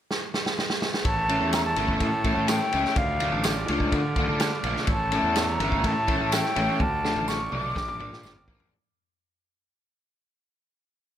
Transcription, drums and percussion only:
0.11 snare medium
0.34 snare medium
0.46 snare medium
0.59 snare medium
0.70 snare medium
0.82 snare medium
0.94 snare medium
1.05 kick loud
1.05 ride medium
1.29 ride medium
1.53 snare loud
1.53 ride medium
1.53 tambourine medium
1.76 ride medium
1.88 kick medium
2.00 kick medium
2.00 ride medium
2.24 kick medium
2.24 ride medium
2.48 snare loud
2.48 ride loud
2.48 tambourine loud
2.72 ride medium
2.85 snare soft
2.96 kick loud
2.96 ride medium
3.20 ride medium
3.44 snare loud
3.44 ride medium
3.44 tambourine medium
3.68 ride medium
3.80 kick medium
3.92 kick medium
3.92 ride medium
4.16 kick medium
4.16 ride medium
4.40 snare loud
4.40 ride medium
4.40 tambourine medium
4.64 ride medium
4.76 snare soft
4.87 kick medium
4.87 ride medium
5.12 ride medium
5.36 snare medium
5.36 ride medium
5.36 tambourine medium
5.60 ride medium
5.72 kick medium
5.84 kick medium
5.84 ride medium
6.08 kick medium
6.08 ride medium
6.32 snare loud
6.32 ride loud
6.32 tambourine loud
6.45 snare soft
6.56 ride medium
6.80 kick loud
6.80 high tom medium
7.05 snare medium
7.28 snare medium
7.28 tambourine medium
7.52 mid tom medium
7.76 kick loud
7.76 snare medium
7.88 mid tom medium
8.00 mid tom medium
8.13 snare medium
8.23 snare medium
8.23 tambourine medium
8.36 floor tom medium
8.48 kick medium
8.60 floor tom medium

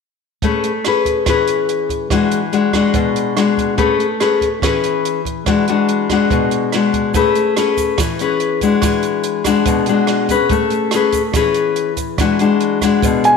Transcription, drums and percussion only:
0.42 kick soft
0.42 closed hi-hat soft
0.64 closed hi-hat soft
0.84 cross-stick medium
0.84 closed hi-hat soft
1.05 kick soft
1.05 closed hi-hat soft
1.26 kick soft
1.26 cross-stick soft
1.26 closed hi-hat medium
1.47 closed hi-hat soft
1.69 closed hi-hat soft
1.89 kick soft
1.89 closed hi-hat soft
2.10 kick soft
2.10 cross-stick soft
2.10 closed hi-hat soft
2.31 closed hi-hat soft
2.53 closed hi-hat soft
2.73 kick soft
2.73 cross-stick soft
2.73 closed hi-hat soft
2.94 kick soft
2.94 closed hi-hat soft
3.16 closed hi-hat soft
3.37 cross-stick medium
3.37 closed hi-hat soft
3.57 kick soft
3.57 closed hi-hat soft
3.78 kick soft
3.78 closed hi-hat soft
4.00 closed hi-hat soft
4.20 cross-stick medium
4.20 closed hi-hat soft
4.41 kick soft
4.41 closed hi-hat soft
4.62 kick soft
4.62 cross-stick medium
4.62 closed hi-hat medium
4.84 closed hi-hat soft
5.05 closed hi-hat soft
5.25 kick soft
5.25 closed hi-hat soft
5.46 kick soft
5.46 cross-stick soft
5.46 closed hi-hat soft
5.68 closed hi-hat soft
5.88 closed hi-hat soft
6.09 kick soft
6.09 cross-stick soft
6.09 closed hi-hat soft
6.31 kick medium
6.31 closed hi-hat soft
6.51 closed hi-hat soft
6.72 cross-stick medium
6.72 closed hi-hat soft
6.93 kick soft
6.93 closed hi-hat soft
7.14 kick soft
7.14 closed hi-hat soft
7.14 shaker medium
7.35 closed hi-hat soft
7.35 shaker soft
7.56 cross-stick medium
7.56 closed hi-hat soft
7.56 shaker soft
7.77 kick soft
7.77 closed hi-hat soft
7.77 shaker medium
7.98 kick medium
7.98 cross-stick medium
7.98 closed hi-hat soft
7.98 shaker medium
8.19 closed hi-hat soft
8.19 shaker soft
8.40 closed hi-hat soft
8.61 kick soft
8.61 closed hi-hat soft
8.61 shaker medium
8.82 kick medium
8.82 cross-stick soft
8.82 closed hi-hat medium
8.82 shaker medium
9.03 closed hi-hat soft
9.03 shaker soft
9.23 closed hi-hat soft
9.44 kick soft
9.44 cross-stick medium
9.44 closed hi-hat soft
9.44 shaker medium
9.65 kick medium
9.65 closed hi-hat medium
9.65 shaker medium
9.86 closed hi-hat soft
9.86 shaker soft
10.07 cross-stick medium
10.07 closed hi-hat soft
10.29 kick soft
10.29 closed hi-hat soft
10.29 shaker medium
10.49 kick soft
10.49 closed hi-hat soft
10.49 shaker medium
10.70 closed hi-hat soft
10.70 shaker soft
10.91 cross-stick medium
10.91 closed hi-hat soft
10.91 shaker soft
11.12 kick soft
11.12 closed hi-hat soft
11.12 shaker medium
11.33 kick medium
11.33 cross-stick medium
11.33 closed hi-hat soft
11.33 shaker medium
11.54 closed hi-hat soft
11.54 shaker soft
11.76 closed hi-hat soft
11.97 kick soft
11.97 closed hi-hat soft
11.97 shaker soft
12.18 kick medium
12.18 cross-stick soft
12.18 closed hi-hat soft
12.18 shaker medium
12.39 closed hi-hat soft
12.39 shaker soft
12.60 closed hi-hat soft
12.81 kick soft
12.81 cross-stick medium
12.81 closed hi-hat soft
12.81 shaker medium
13.03 kick medium
13.03 closed hi-hat medium
13.03 shaker medium
13.24 closed hi-hat soft
13.24 shaker soft

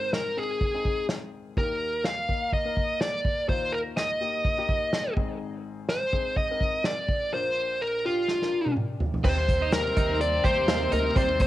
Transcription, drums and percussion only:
0.13 snare medium
0.61 kick medium
0.85 kick medium
1.09 snare medium
1.57 kick medium
2.04 snare medium
2.29 kick medium
2.53 kick medium
2.77 kick medium
3.01 snare medium
3.25 kick medium
3.49 kick medium
3.97 snare medium
4.45 kick medium
4.69 kick medium
4.93 snare medium
5.17 kick medium
5.89 snare medium
6.13 kick medium
6.36 kick medium
6.61 kick medium
6.84 snare medium
7.09 kick medium
8.28 snare soft
8.42 snare soft
8.66 high tom medium
8.77 mid tom medium
9.00 floor tom medium
9.14 floor tom medium
9.25 kick medium
9.25 crash medium
9.49 kick medium
9.49 closed hi-hat medium
9.72 snare loud
9.72 closed hi-hat medium
9.96 kick medium
9.96 closed hi-hat medium
10.21 closed hi-hat medium
10.44 kick medium
10.44 closed hi-hat medium
10.68 snare loud
10.68 closed hi-hat medium
10.92 closed hi-hat medium
11.16 kick loud
11.16 closed hi-hat medium
11.40 kick medium
11.40 closed hi-hat medium

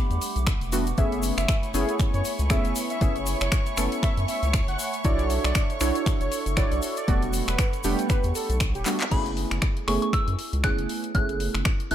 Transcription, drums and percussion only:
0.11 closed hi-hat soft
0.11 shaker soft
0.21 open hi-hat loud
0.21 shaker medium
0.36 closed hi-hat soft
0.36 shaker soft
0.47 finger snap loud
0.47 kick loud
0.47 closed hi-hat medium
0.47 shaker medium
0.61 closed hi-hat soft
0.61 shaker soft
0.72 open hi-hat loud
0.72 shaker loud
0.87 closed hi-hat soft
0.87 shaker soft
0.98 kick loud
0.98 closed hi-hat medium
0.98 shaker medium
1.12 closed hi-hat soft
1.12 shaker soft
1.23 open hi-hat loud
1.23 shaker medium
1.38 finger snap medium
1.38 closed hi-hat soft
1.38 shaker soft
1.48 finger snap loud
1.48 kick loud
1.48 closed hi-hat medium
1.48 shaker soft
1.63 closed hi-hat soft
1.63 shaker soft
1.74 open hi-hat loud
1.74 shaker loud
1.89 closed hi-hat medium
1.89 shaker soft
1.99 finger snap medium
1.99 kick loud
1.99 closed hi-hat medium
1.99 shaker soft
2.14 closed hi-hat soft
2.14 shaker soft
2.25 open hi-hat loud
2.25 shaker medium
2.39 closed hi-hat medium
2.39 shaker soft
2.50 finger snap loud
2.50 kick loud
2.50 closed hi-hat medium
2.50 shaker medium
2.65 closed hi-hat soft
2.65 shaker soft
2.76 open hi-hat loud
2.76 shaker loud
2.90 closed hi-hat medium
2.90 shaker soft
3.01 kick loud
3.01 closed hi-hat medium
3.01 shaker medium
3.16 closed hi-hat soft
3.16 shaker soft
3.26 open hi-hat loud
3.26 shaker medium
3.41 finger snap medium
3.41 closed hi-hat medium
3.41 shaker soft
3.52 finger snap loud
3.52 kick loud
3.52 closed hi-hat medium
3.52 shaker medium
3.66 closed hi-hat soft
3.66 shaker soft
3.77 finger snap medium
3.77 open hi-hat loud
3.77 shaker medium
3.92 closed hi-hat medium
3.92 shaker soft
4.03 finger snap medium
4.03 kick loud
4.03 closed hi-hat medium
4.03 shaker soft
4.17 closed hi-hat soft
4.17 shaker soft
4.28 open hi-hat loud
4.28 shaker medium
4.43 closed hi-hat medium
4.43 shaker soft
4.53 finger snap loud
4.53 kick loud
4.53 closed hi-hat medium
4.53 shaker soft
4.68 closed hi-hat soft
4.68 shaker soft
4.79 open hi-hat loud
4.79 shaker medium
4.93 closed hi-hat medium
4.93 shaker soft
5.04 kick loud
5.04 closed hi-hat medium
5.04 shaker soft
5.19 closed hi-hat soft
5.19 shaker soft
5.30 open hi-hat loud
5.30 shaker medium
5.44 finger snap medium
5.44 closed hi-hat medium
5.44 shaker soft
5.55 finger snap loud
5.55 kick loud
5.55 closed hi-hat medium
5.55 shaker medium
5.70 closed hi-hat soft
5.70 shaker soft
5.80 finger snap medium
5.80 open hi-hat loud
5.80 shaker medium
5.95 closed hi-hat medium
5.95 shaker soft
6.06 finger snap medium
6.06 kick loud
6.06 closed hi-hat medium
6.06 shaker soft
6.21 closed hi-hat soft
6.21 shaker soft
6.32 open hi-hat loud
6.32 shaker medium
6.46 closed hi-hat medium
6.46 shaker soft
6.57 finger snap loud
6.57 kick loud
6.57 closed hi-hat medium
6.57 shaker medium
6.72 closed hi-hat soft
6.72 shaker soft
6.82 open hi-hat loud
6.82 shaker medium
6.97 closed hi-hat medium
6.97 shaker soft
7.08 kick loud
7.08 closed hi-hat medium
7.08 shaker soft
7.22 closed hi-hat soft
7.22 shaker soft
7.33 open hi-hat loud
7.33 shaker medium
7.48 finger snap medium
7.48 closed hi-hat medium
7.48 shaker soft
7.59 finger snap loud
7.59 kick loud
7.59 closed hi-hat medium
7.59 shaker soft
7.73 closed hi-hat soft
7.73 shaker soft
7.84 open hi-hat loud
7.84 shaker medium
7.99 closed hi-hat medium
7.99 shaker soft
8.09 finger snap medium
8.09 kick loud
8.09 closed hi-hat medium
8.09 shaker medium
8.23 closed hi-hat soft
8.23 shaker soft
8.35 open hi-hat loud
8.35 shaker medium
8.50 closed hi-hat medium
8.50 shaker soft
8.60 finger snap loud
8.60 kick loud
8.60 closed hi-hat medium
8.60 shaker soft
8.75 closed hi-hat soft
8.75 shaker soft
8.86 clap medium
8.86 open hi-hat loud
8.86 shaker loud
9.00 clap loud
9.00 closed hi-hat medium
9.00 shaker soft
9.11 kick loud
9.11 closed hi-hat medium
9.11 crash loud
9.26 closed hi-hat soft
9.37 open hi-hat loud
9.51 finger snap medium
9.51 closed hi-hat medium
9.62 finger snap loud
9.62 kick loud
9.62 closed hi-hat medium
9.77 closed hi-hat soft
9.88 finger snap medium
9.88 open hi-hat loud
10.02 closed hi-hat medium
10.13 finger snap medium
10.13 kick loud
10.13 closed hi-hat medium
10.28 closed hi-hat soft
10.39 open hi-hat loud
10.53 closed hi-hat medium
10.64 finger snap loud
10.64 kick loud
10.64 closed hi-hat medium
10.79 closed hi-hat soft
10.89 open hi-hat loud
11.04 closed hi-hat medium
11.15 kick loud
11.15 closed hi-hat medium
11.29 closed hi-hat soft
11.40 open hi-hat loud
11.55 finger snap medium
11.55 closed hi-hat medium
11.65 finger snap loud
11.65 kick loud
11.65 closed hi-hat medium
11.80 closed hi-hat soft
11.91 open hi-hat loud

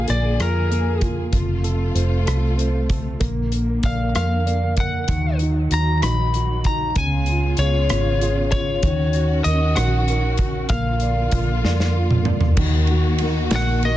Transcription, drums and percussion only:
0.08 cross-stick soft
0.08 closed hi-hat medium
0.40 cross-stick medium
0.40 closed hi-hat medium
0.72 closed hi-hat soft
1.01 kick medium
1.01 closed hi-hat medium
1.33 kick medium
1.33 closed hi-hat medium
1.64 closed hi-hat soft
1.96 closed hi-hat medium
2.27 cross-stick medium
2.27 closed hi-hat medium
2.59 closed hi-hat soft
2.90 kick medium
2.90 closed hi-hat medium
3.21 kick loud
3.21 closed hi-hat medium
3.52 closed hi-hat soft
3.83 kick medium
3.83 closed hi-hat medium
4.15 cross-stick medium
4.15 closed hi-hat medium
4.47 closed hi-hat soft
4.77 kick medium
4.77 closed hi-hat medium
5.08 kick medium
5.08 closed hi-hat medium
5.39 closed hi-hat soft
5.71 closed hi-hat medium
6.02 cross-stick medium
6.02 closed hi-hat medium
6.34 closed hi-hat soft
6.64 kick medium
6.64 closed hi-hat medium
6.96 kick medium
6.96 closed hi-hat medium
7.26 closed hi-hat soft
7.57 closed hi-hat medium
7.89 cross-stick medium
7.89 closed hi-hat medium
8.21 closed hi-hat soft
8.52 kick medium
8.52 closed hi-hat medium
8.83 kick medium
8.83 closed hi-hat medium
9.13 closed hi-hat soft
9.45 closed hi-hat medium
9.76 cross-stick loud
9.76 closed hi-hat medium
10.08 closed hi-hat soft
10.37 kick medium
10.37 closed hi-hat medium
10.69 kick loud
10.69 closed hi-hat medium
11.00 closed hi-hat soft
11.31 kick medium
11.31 closed hi-hat medium
11.65 snare soft
11.80 snare soft
12.11 mid tom medium
12.25 mid tom medium
12.41 floor tom medium
12.57 kick loud
12.57 crash medium
12.87 ride soft
13.18 ride medium
13.51 snare loud
13.51 ride medium
13.83 ride soft

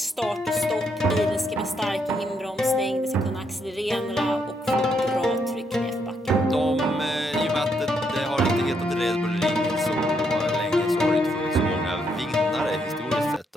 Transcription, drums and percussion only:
1.04 frame drum medium
1.04 darbuka dum medium
1.56 darbuka tek medium
1.56 frame drum medium
2.09 darbuka tek medium
2.09 frame drum medium
2.37 darbuka ka soft
2.62 darbuka ka soft
3.14 frame drum medium
3.14 darbuka dum medium
4.71 darbuka tek medium
4.71 frame drum medium
6.29 frame drum loud
6.29 darbuka dum medium
6.82 darbuka tek medium
6.82 frame drum medium
7.35 darbuka tek medium
7.35 frame drum medium
7.63 darbuka ka soft
7.88 darbuka ka soft
8.39 frame drum loud
8.39 darbuka dum medium
9.96 darbuka tek medium
9.96 frame drum medium
11.55 frame drum medium
11.55 darbuka dum medium
12.07 darbuka tek medium
12.07 frame drum medium
12.60 darbuka tek medium
12.60 frame drum medium
12.85 darbuka ka soft
13.12 darbuka ka soft

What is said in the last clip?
start och stopp, bilen ska vara stark i inbromsning, det ska kunna accelerera och få ett bra tryck ner för backen. De, eh, I och med att det, det har inte hetat Red Bull Ring så länge så har det inte funnits så många vinnare historiskt sett